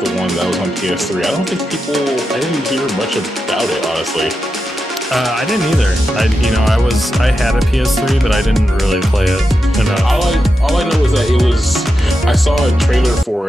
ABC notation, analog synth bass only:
X:1
M:4/4
L:1/16
Q:1/4=127
K:Dbmix
V:1 name="Analog synth bass" clef=bass
z16 | z16 | z16 | z2 D,, z2 D,, z D,,3 D,, z2 A,,, z G,,,- |
G,,,2 G,,, z2 G,,, z G,,,3 G,,, z2 G,, z A,,,- | A,,,2 A,,, z2 A,,, z A,,,3 A,,, z2 A,, z E,,- | E,,2 E,, z2 E,, z E,,3 E,,3 B,,, z D,, |]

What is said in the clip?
the one that was on PS3. I don't think people. I didn't hear much about it, honestly. Uh, I didn't either. I you know I was I had a PS3, but I didn't really play it enough. All I all I know is that it was. I saw a trailer for